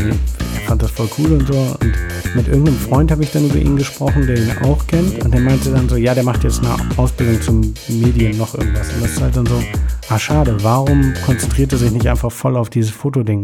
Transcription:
0.11 kick, snare, closed hi-hat, shaker
0.27 closed hi-hat, shaker
0.40 A#1, open hi-hat
0.54 G#2, closed hi-hat, shaker
0.68 kick, closed hi-hat, shaker
0.83 closed hi-hat, shaker
0.97 open hi-hat
1.12 shaker
1.24 kick, snare, closed hi-hat, shaker
1.40 A#1, closed hi-hat, shaker
1.52 open hi-hat
1.68 closed hi-hat, shaker
1.81 F2, kick, closed hi-hat, shaker
1.97 closed hi-hat, shaker
2.10 open hi-hat
2.24 F2, closed hi-hat, shaker
2.37 kick, snare, closed hi-hat, shaker
2.53 closed hi-hat, shaker
2.66 C2, open hi-hat
2.81 A#2, closed hi-hat, shaker
2.94 kick, closed hi-hat, shaker
3.09 closed hi-hat, shaker
3.22 open hi-hat
3.37 shaker
3.50 kick, snare, closed hi-hat, shaker
3.66 F1, closed hi-hat, shaker
3.79 open hi-hat
3.93 closed hi-hat, shaker
4.07 F#2, kick, closed hi-hat, shaker
4.22 closed hi-hat, shaker
4.36 open hi-hat
4.50 F#2, closed hi-hat, shaker
4.64 kick, snare, closed hi-hat, shaker
4.79 closed hi-hat, shaker
4.92 C#2, open hi-hat
5.08 A#2, closed hi-hat, shaker
5.21 kick, closed hi-hat, shaker
5.36 F#2, closed hi-hat, shaker
5.49 C#2, open hi-hat
5.64 closed hi-hat, shaker
5.76 kick, snare, closed hi-hat, shaker
5.93 closed hi-hat, shaker
6.06 open hi-hat
6.22 closed hi-hat, shaker
6.34 A#1, kick, closed hi-hat, shaker
6.50 closed hi-hat, shaker
6.63 open hi-hat
6.77 A#1, closed hi-hat, shaker
6.91 kick, snare, closed hi-hat, shaker
7.06 closed hi-hat, shaker
7.18 F2, open hi-hat
7.34 D#2, closed hi-hat, shaker
7.48 kick, closed hi-hat, shaker
7.63 closed hi-hat, shaker
7.76 open hi-hat
7.91 shaker
8.04 kick, snare, closed hi-hat, shaker
8.19 A#2, closed hi-hat, shaker
8.32 open hi-hat
8.47 closed hi-hat, shaker
8.61 D#2, kick, closed hi-hat, shaker
8.76 closed hi-hat, shaker
8.90 open hi-hat
9.04 D#2, closed hi-hat, shaker
9.17 kick, snare, closed hi-hat, shaker
9.33 closed hi-hat, shaker
9.46 A#1, open hi-hat
9.60 G#2, closed hi-hat, shaker
9.74 kick, closed hi-hat, shaker
9.89 closed hi-hat, shaker
10.03 open hi-hat
10.17 shaker
10.30 kick, snare, closed hi-hat, shaker
10.45 A#1, closed hi-hat, shaker
10.59 open hi-hat
10.74 closed hi-hat, shaker
10.87 F2, kick, closed hi-hat, shaker
11.02 closed hi-hat, shaker
11.15 open hi-hat
11.30 F2, closed hi-hat, shaker
11.43 kick, snare, closed hi-hat, shaker
11.58 closed hi-hat, shaker
11.71 C2, open hi-hat
11.87 A#2, closed hi-hat, shaker
12.00 kick, closed hi-hat, shaker
12.15 closed hi-hat, shaker

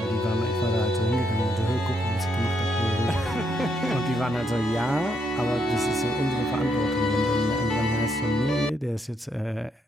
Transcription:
0.02 F#2 F#4 B4 A5
1.11 C#4 A4 A5
1.40 B4
1.67 G#4
1.94 A4
2.19 G#4 F#5
2.72 G#5
3.26 E2 F#4 A5
4.35 D2 D4 G#4 B5
4.88 F#4
5.43 E4 A5
6.00 D4
6.60 B4 B5
7.70 D4 A4
8.23 B4
8.49 D5

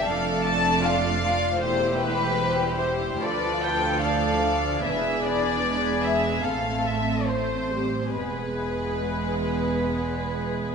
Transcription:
0.04 F1 F2 A3 D4 A4 D5 F5
0.46 A5
0.82 F4 F5
1.24 F4
1.61 E1 E2 A3 E4 G4 C5
2.01 B4
2.40 G3 E4
2.80 C5
3.21 D2 F3 F4 A4 B4 D5
3.63 G5
4.02 D4 D5 F5
4.43 D4
4.82 E1 E2 E3 G#4 B4 E5
5.24 D5
5.62 G#3 B4
6.03 G#3 E5
6.43 A1 A2 A3 C4 A4 F5
6.86 E5
7.27 A3 C5
7.71 G3
8.14 E1 E2 G#3 B3 G#4 B4

